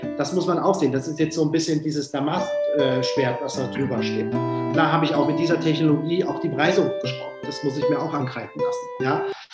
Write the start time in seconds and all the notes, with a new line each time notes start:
Already playing: E4
0.02 E2 D4
1.20 E2
2.37 E2 D5
2.79 B4
3.17 A#4
3.54 G2
3.58 A4
3.94 A2 G4
4.32 B2 E4
4.70 C3
4.74 D4
5.15 E4
5.51 C4
5.88 C3
6.28 G4
6.65 D5
7.04 C3 C5
7.43 A4
7.82 B4
8.19 C3 C5
8.59 B4
9.00 G4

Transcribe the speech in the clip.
Das muss man auch sehen. Das ist jetzt so ein bisschen dieses Damast-Schwert, was da drüber steht. Klar habe ich auch mit dieser Technologie auch die Preise hochgeschraubt. Das muss ich mir auch angreifen lassen. Ja,